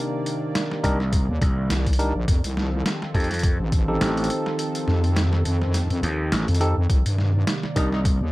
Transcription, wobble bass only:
1.29 1.39 D#2 loud
1.70 2.13 C2 loud
2.15 2.26 A#1 loud
2.28 2.42 F2 loud
2.44 2.84 C2 loud
3.60 3.99 A1 loud
4.88 5.43 F2 loud
5.45 5.88 F2 loud
5.90 6.01 F2 loud
6.48 6.74 F2 loud
6.77 6.88 F2 loud
6.90 7.03 C2 loud
7.06 7.45 G2 medium
8.21 8.31 D#2 loud

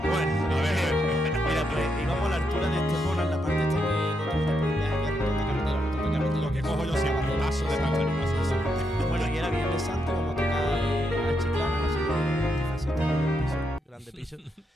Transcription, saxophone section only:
0.03 0.86 A#3 medium
0.03 0.48 C#4 medium
0.03 0.43 G4 medium
0.47 0.89 C#4 medium
0.47 0.89 G4 medium
0.47 0.89 A#4 medium
0.91 1.60 C#4 medium
0.91 1.33 G4 medium
0.91 1.30 A#4 loud
1.34 1.59 G4 medium
1.61 2.43 G#3 medium
1.61 2.43 C#4 medium
1.61 2.19 F4 medium
2.18 2.46 G4 medium
2.46 3.28 C#4 medium
2.46 3.29 F4 medium
2.46 3.32 G#4 medium
3.48 3.74 C4 medium
3.48 3.73 D#4 medium
3.48 3.74 G4 medium
3.75 4.29 C4 medium
3.75 4.29 D#4 medium
3.75 4.18 G#4 loud
4.18 4.59 C#4 medium
4.18 5.00 G4 medium
4.18 4.61 A#4 medium
4.60 5.15 C#4 medium
4.60 5.04 G#4 medium
5.06 5.19 G4 medium
5.20 5.63 C4 medium
5.20 5.63 D#4 medium
5.20 5.48 G#4 medium
5.49 5.63 F4 medium
5.64 6.46 G3 soft
5.64 6.45 C4 soft
5.64 6.46 D#4 medium
6.93 7.20 C#4 medium
6.93 7.19 E4 medium
6.93 7.19 G4 medium
7.20 7.62 C#4 medium
7.20 7.62 E4 medium
7.20 7.63 G#4 medium
7.63 8.05 C#4 medium
7.63 8.05 E4 medium
7.63 8.06 A#4 medium
8.06 8.60 C#4 medium
8.06 8.60 E4 medium
8.06 8.49 G#4 medium
8.50 8.63 G4 medium
8.65 9.47 A#3 medium
8.65 9.47 D#4 medium
8.65 9.47 F#4 medium
9.51 9.93 A#3 medium
9.51 10.33 C#4 medium
9.51 9.79 F4 medium
9.80 9.94 G#4 medium
9.94 10.34 A#3 medium
9.94 10.34 D#4 medium
9.94 10.30 F#4 medium
10.37 11.19 A#3 medium
10.37 10.64 D4 medium
10.37 10.63 G4 loud
10.65 11.08 D4 medium
10.65 11.09 G#4 loud
11.09 11.52 D4 medium
11.09 11.49 A#4 medium
11.53 12.06 D4 medium
11.53 11.96 G#4 medium
11.96 12.10 G4 medium
12.10 12.80 G#3 medium
12.10 12.80 C4 medium
12.10 12.74 F4 medium
12.97 13.78 G3 medium
12.97 13.39 A#3 medium
12.97 13.23 D#4 medium
13.26 13.39 G4 medium
13.40 13.78 A#3 medium
13.40 13.78 C#4 medium
13.40 13.76 F4 medium

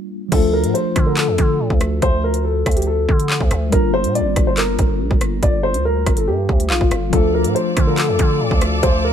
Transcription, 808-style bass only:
0.32 0.65 D2 loud
0.64 0.74 A2 loud
0.96 1.29 D3 loud
1.28 1.38 F2 loud
1.38 1.61 D3 loud
1.60 1.70 A2 loud
1.70 2.01 D2 loud
2.02 2.64 D2 loud
2.66 3.07 D2 loud
3.09 3.39 D3 loud
3.41 3.51 D2 loud
3.51 3.72 D2 loud
3.72 4.06 G1 loud
4.04 4.22 A#2 loud
4.20 4.35 G1 loud
4.36 4.77 G1 loud
4.79 5.02 G1 loud
5.00 5.10 A#1 loud
5.11 5.41 G1 loud
5.43 5.76 G1 loud
5.74 6.05 D2 loud
6.07 6.29 G1 loud
6.28 6.48 G2 loud
6.49 6.72 D2 loud
6.70 6.80 A#1 loud
6.81 6.91 G1 loud
6.92 7.12 G1 loud
7.13 7.46 D2 loud
7.45 7.55 A2 loud
7.77 8.10 D3 loud
8.09 8.19 F2 loud
8.19 8.42 D3 loud
8.40 8.51 A2 loud
8.51 8.82 D2 loud
8.83 9.12 D2 loud

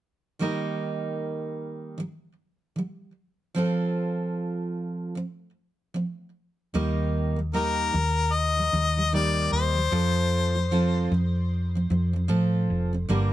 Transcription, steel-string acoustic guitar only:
0.39 1.96 D#3 medium
0.39 1.99 G3 medium
0.39 1.99 A#3 medium
0.39 2.00 D#4 medium
0.39 2.00 A#4 medium
1.98 2.32 D#3 soft
1.98 2.33 G3 medium
2.76 3.10 D#3 soft
2.76 3.12 G3 medium
3.55 5.14 F3 medium
3.55 5.15 C4 medium
3.55 5.16 F4 medium
3.55 5.17 A4 medium
5.15 5.49 F3 soft
5.15 5.50 C4 medium
5.94 6.28 F3 medium
5.94 6.29 C4 medium
6.74 7.35 D#3 medium
6.74 7.38 G3 medium
6.74 7.39 A#3 medium
6.74 7.38 D#4 medium
6.74 7.39 A#4 medium
7.36 7.52 D#3 soft
7.36 7.53 G3 soft
7.53 7.92 D#3 medium
7.53 7.94 G3 medium
7.53 7.94 A#3 medium
7.53 7.94 D#4 medium
7.53 7.94 A#4 medium
7.93 8.27 D#3 soft
7.93 8.28 G3 medium
8.57 8.71 D#3 soft
8.57 8.73 G3 soft
8.72 8.95 D#3 soft
8.72 8.97 G3 medium
8.97 9.12 D#3 soft
8.97 9.12 G3 medium
9.13 9.74 D#3 medium
9.13 9.76 G3 medium
9.13 9.77 A#3 medium
9.13 9.77 D#4 medium
9.13 9.77 A#4 medium
9.75 9.92 D#3 soft
9.75 9.91 G3 soft
9.91 10.54 F3 medium
9.91 10.55 C4 medium
9.91 10.56 F4 medium
9.91 10.56 A4 medium
10.55 10.70 F3 soft
10.55 10.71 C4 medium
10.71 11.11 F3 medium
10.71 11.12 C4 medium
10.71 11.12 F4 medium
10.71 11.12 A4 medium
11.12 11.45 F3 medium
11.12 11.46 C4 medium
11.75 11.89 F3 soft
11.75 11.90 C4 medium
11.90 12.12 F3 medium
11.90 12.15 C4 medium
12.13 12.27 F3 soft
12.13 12.28 C4 soft
12.28 12.92 F3 medium
12.28 12.93 C4 medium
12.28 12.94 F4 medium
12.28 12.94 A4 medium
12.93 13.09 F3 soft
12.93 13.09 C4 medium
13.09 13.32 G2 medium
13.09 13.32 D3 medium
13.09 13.32 G3 medium
13.09 13.32 A#3 medium
13.09 13.32 D4 medium
13.09 13.32 A#4 medium

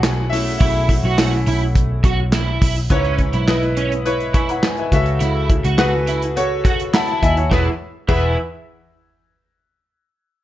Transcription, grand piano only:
0.00 0.31 A3 medium
0.00 0.32 C#4 medium
0.00 0.33 E4 medium
0.00 0.29 F#4 medium
0.00 2.92 G#4 medium
0.00 2.93 A4 medium
0.00 0.33 F#5 loud
0.00 2.93 G#5 loud
0.00 2.92 A5 loud
0.30 0.70 A3 medium
0.30 0.70 C#4 medium
0.30 0.59 E4 medium
0.30 0.57 E5 medium
0.58 1.17 E4 medium
0.58 2.28 E5 medium
1.17 1.43 A3 soft
1.17 1.44 C#4 soft
1.17 1.44 E4 medium
2.90 3.73 G#2 medium
2.90 3.45 E4 medium
2.90 3.45 B4 medium
2.90 3.45 C#5 medium
3.48 4.03 E4 medium
3.48 4.03 B4 medium
3.48 4.03 D#5 medium
4.05 4.60 E4 medium
4.05 4.34 B4 medium
4.05 4.35 C#5 medium
4.34 4.48 G#5 soft
4.34 4.48 C#6 medium
4.49 4.63 F#5 medium
4.49 4.63 B5 medium
4.64 4.77 D#5 medium
4.64 4.77 G#5 medium
4.78 5.05 B4 medium
4.78 4.92 E5 medium
4.92 5.75 C#3 medium
4.92 5.74 F#4 medium
4.92 5.75 A4 medium
4.92 5.75 E5 medium
5.78 6.33 F#4 medium
5.78 5.85 G#4 medium
5.78 6.33 B4 medium
5.85 6.35 A4 medium
6.36 6.91 F#4 medium
6.36 6.91 A4 medium
6.36 6.91 C#5 loud
6.93 7.07 F#5 soft
6.93 7.06 A5 medium
6.93 7.07 B5 medium
7.08 7.21 E5 medium
7.08 7.22 A5 medium
7.22 7.36 D#5 medium
7.22 7.49 E5 medium
7.22 7.36 G#5 medium
7.37 7.64 C#5 medium
7.37 7.64 F#5 medium
7.51 7.67 E2 medium
7.51 7.67 G#4 medium
7.51 7.67 B4 medium
7.51 7.67 E5 medium
8.08 8.35 E2 medium
8.08 8.35 G#4 medium
8.08 8.35 B4 medium
8.08 8.35 E5 loud

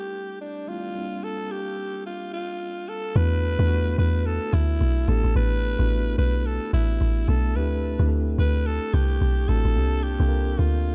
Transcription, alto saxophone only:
0.00 0.37 G4 loud
0.41 0.70 D4 medium
0.69 1.25 F4 loud
1.24 1.53 A4 loud
1.51 2.06 G4 loud
2.06 2.32 F4 medium
2.34 2.90 F4 loud
2.89 3.18 A4 loud
3.16 3.98 B4 loud
3.99 4.28 B4 loud
4.26 4.55 A4 loud
4.54 5.10 E4 loud
5.09 5.35 A4 loud
5.36 6.15 B4 loud
6.18 6.48 B4 loud
6.46 6.73 A4 loud
6.74 7.30 E4 medium
7.29 7.57 A4 loud
7.56 8.12 B4 loud
8.39 8.68 B4 loud
8.66 8.95 A4 loud
8.94 9.50 G4 loud
9.49 10.05 A4 loud
10.03 10.60 G4 loud
10.58 10.95 F4 medium

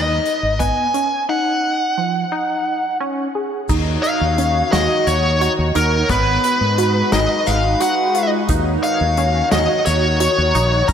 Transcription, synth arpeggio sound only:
0.00 0.45 D#4 medium
0.60 0.87 B3 medium
0.94 1.21 C#4 medium
1.29 1.82 D#4 medium
1.98 2.24 F3 medium
2.32 2.85 D#4 medium
3.00 3.27 C#4 medium
3.35 3.62 G#4 medium
3.69 4.23 D#4 medium
4.38 4.65 C#4 medium
4.72 5.26 F#4 medium
5.41 5.68 F#4 medium
5.75 6.02 D#4 medium
6.10 6.63 B3 medium
6.78 7.05 F#4 medium
7.12 7.66 D#4 medium
7.80 8.07 F#4 medium
8.15 8.42 F4 medium
8.49 9.03 D#4 medium
9.18 9.45 C#4 medium
9.52 10.06 F#4 medium
10.20 10.47 F#4 medium
10.55 10.82 D#4 medium
10.89 10.93 C#4 medium

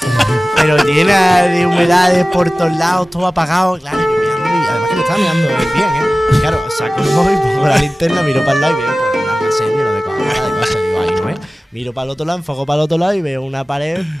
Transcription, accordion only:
0.00 0.16 D5 medium
0.15 0.27 C5 medium
0.28 0.55 A4 medium
0.55 0.72 A#4 medium
0.74 0.80 A#4 medium
0.82 1.08 A4 medium
1.09 1.33 G4 medium
1.35 1.74 G4 medium
1.73 1.78 D#4 medium
1.73 1.76 F4 medium
1.80 1.85 F4 medium
1.86 2.85 G4 medium
3.93 4.47 A4 medium
4.45 4.93 A#4 medium
4.97 5.51 C5 medium
5.49 5.57 A#4 medium
5.56 5.63 A4 medium
5.62 6.02 A#4 medium
6.01 6.65 A4 medium
6.68 6.78 A#4 medium
6.77 6.87 A4 medium
6.86 6.96 G4 medium
6.95 7.05 A4 medium
7.06 7.80 G4 medium
8.11 8.51 D#5 medium
8.50 8.63 D5 medium
8.63 8.89 A#4 medium
8.88 9.15 C5 medium
9.15 9.42 A#4 medium
9.40 9.65 A4 medium
9.66 10.07 A4 medium
10.07 10.20 G4 medium
10.20 11.19 A4 medium

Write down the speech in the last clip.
pero llena de humedades por todos lados, todo apagado. Claro, yo meando, mi- además que me estaba meando eh, bien, ¿eh? Claro, saco el móvil, pongo la linterna, miro para el lado y veo pues, un almacén lleno de Coca-Cola, de cosas. Digo, ahí no es. Miro para el otro lado, enfoco para el otro lado y veo una pared